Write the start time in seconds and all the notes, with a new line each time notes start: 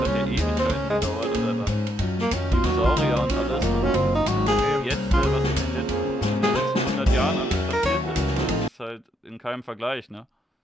Already playing: G#3 A#3 C4 C#4 F4
0.04 C2 A#3 C#4 G#4 C5, kick, ride
0.26 F3
0.37 D#2 G#3 A#3 C#4 G#4 C5, kick, hi-hat pedal, ride
0.57 C4, snare, ride
0.69 C#2 A#3 C#4 G#4 C5, kick, ride
0.90 C#3 G#3 A#3 C4 G#4
1.01 F2 A#3 C#4 G#4 C5, kick, hi-hat pedal, ride
1.21 C#3 G#3 A#3 C4 C#4 F4 G#4, ride
1.33 A#2 A#3 C#4 G#4 C5, kick, ride
1.66 G#2 A#3 C#4 G#4 C5, kick, hi-hat pedal, ride
1.87 ride
1.98 F#2 D#3 F#3 C#4 F4, kick, ride
2.19 A#3, snare
2.31 F2 D#3 F#3 C#4 F4, kick, hi-hat pedal, ride
2.51 F#3 A#3 C#4 D#4 F4, kick, ride
2.64 D#2 D#3 F#3 C#4 F4 F#4, kick, snare, ride
2.84 F4, kick
2.96 C#2 D#3 F#3 C#4 D#4 F4, kick, hi-hat pedal, ride
3.16 C4, ride
3.28 A#1 D#3 F#3 A#3 C#4 D#4 F4, kick, ride
3.49 D#3 F3 F#3 C#4 F4
3.61 F1 D#3 F#3 A#3 C#4 F4, kick, hi-hat pedal, ride
3.81 D#3 F#3 A#3 C#4 D#4 F4 F#4
3.93 F#1 D#3 F#3 C4 C#4 F4, kick, ride
4.15 D#4
4.25 G#1 D#3 F#3 C#4 F4 F#4, kick, hi-hat pedal, ride
4.46 G#4, snare, ride
4.57 A#1 A#3 C#4 G#4 C5, kick, ride
4.78 muted upright bass stroke
4.90 C2 A#3 C#4 G#4 C5, kick, hi-hat pedal, ride
5.10 C#3 A#3 C4 F4 G#4, kick, ride
5.23 C#2 A#3 C#4 G#4 C5, kick, ride
5.44 snare
5.56 D#2 A#3 C#4 G#4 C5, kick, hi-hat pedal, ride
5.76 G#3 A#3 C4 C#4 F4
5.88 F2 C#3 A#3 C4 C#4 G#4 C5, kick, ride
6.08 muted upright bass stroke
6.21 G#2 A#3 C#4 G#4 C5, snare, hi-hat pedal
6.43 G#4, snare
6.53 C3 A#3 C#4 G#4 C5, snare
6.75 snare
6.85 G#2 A#3 C#4 G#4 C5, snare, hi-hat pedal
7.06 G#3 A#3 C#4 E4 F#4, kick, crash
7.17 F#2 E3 F#3 A#3 C#4 E4 F#4 A#4, kick
7.38 muted upright bass stroke
7.50 E2 F#3 C#4 E4 A#4, kick, hi-hat pedal, ride
7.70 A#4, ride
7.83 D#2 F#3 C#4 E4 A#4 C#5, kick, ride
8.02 E3 A#3 C#4 F#4
8.15 C#2 F#3 C#4 E4 A#4, kick, hi-hat pedal, ride
8.27 snare
8.36 F3 A3 C4 D#4 F4, snare, ride
8.47 A1 D#3 F3 A3 C4 D#4 F4 A4, kick, ride
8.59 snare